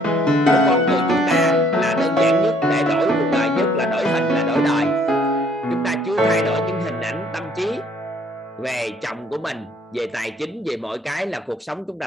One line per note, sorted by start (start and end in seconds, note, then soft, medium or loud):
0.00 0.41 E5 medium
0.04 0.24 E3 medium
0.04 0.30 G#3 medium
0.27 0.46 D3 medium
0.46 0.72 C#3 loud
0.46 0.66 A3 medium
0.46 1.27 F#5 medium
0.68 0.87 B3 medium
0.87 1.14 F#3 medium
0.87 1.08 C#4 medium
1.10 1.29 D4 medium
1.30 1.57 E3 medium
1.30 1.51 C#4 medium
1.30 2.15 E5 medium
1.53 1.73 B3 medium
1.73 2.00 F#3 medium
1.73 1.94 A3 medium
1.97 2.18 C#4 medium
2.17 2.45 E3 medium
2.17 2.45 E4 medium
2.17 4.00 C#5 medium
2.62 2.91 D3 medium
2.62 2.84 F#4 medium
2.86 3.08 E4 medium
3.09 3.38 E3 medium
3.09 3.32 D4 medium
3.32 3.55 C#4 medium
3.56 3.86 F#3 medium
3.56 3.79 B3 medium
3.79 4.03 A3 medium
4.05 4.36 E3 medium
4.05 4.29 B3 medium
4.05 6.12 B4 medium
4.30 4.54 C#4 medium
4.55 4.88 D3 medium
4.55 4.80 D4 medium
4.82 5.07 E4 medium
5.08 5.41 C#3 medium
5.08 6.14 G#4 medium
5.63 5.97 B2 medium
6.18 10.46 A2 medium
6.18 10.49 E3 medium
6.18 10.46 A4 medium
6.18 10.45 C#5 medium
6.22 10.50 A3 medium